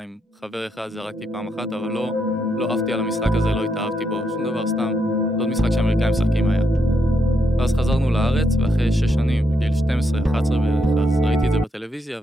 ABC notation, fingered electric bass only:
X:1
M:4/4
L:1/16
Q:"Swing 16ths" 1/4=103
K:Ador
V:1 name="Fingered electric bass" clef=bass
z16 | z6 A,,,2 z8 | z6 A,,,4 A,,,4 E,,,2- | E,,,6 A,,,2 E,,,3 A,,,3 D,,2- |
D,,6 D,,4 D,,4 A,,,2 |]